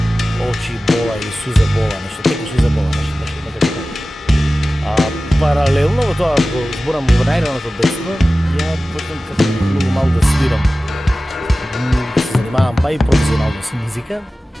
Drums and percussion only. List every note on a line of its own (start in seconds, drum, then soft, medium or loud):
0.19 ride medium
0.54 ride medium
0.88 snare loud
0.88 ride medium
1.22 ride medium
1.56 kick loud
1.56 ride medium
1.90 ride medium
2.24 snare loud
2.24 ride medium
2.59 kick medium
2.59 ride medium
2.93 ride medium
3.27 ride medium
3.61 snare loud
3.61 ride medium
3.95 ride medium
4.29 kick loud
4.29 ride medium
4.63 ride medium
4.97 snare loud
4.97 ride medium
5.32 kick medium
5.32 ride medium
5.66 ride medium
6.02 ride medium
6.37 snare loud
6.37 ride medium
6.73 ride medium
7.09 kick loud
7.09 ride medium
7.45 ride medium
7.83 snare loud
7.83 ride medium
8.21 kick medium
8.21 ride medium
8.59 ride medium
8.99 ride medium
9.39 snare loud
9.39 ride medium
9.80 ride medium
10.22 kick loud
10.22 crash medium
10.65 kick medium
10.65 crash soft
10.88 crash soft
11.07 kick medium
11.07 crash soft
11.30 crash soft
11.50 kick medium
11.50 crash medium
11.73 crash medium
11.92 kick medium
11.92 crash medium
12.17 snare medium
12.35 high tom loud
12.58 mid tom loud
12.78 mid tom loud
13.01 floor tom loud
13.12 kick loud
13.12 snare medium
13.12 crash loud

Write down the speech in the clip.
очи бола или сузе бола, нешто, Теку сузе бола, нешто, нешто некако така. А, паралелно во тоа, во, зборам во најраното детство, ја почнам како многу мал да свирам, да се занимавам па и професионално со музика.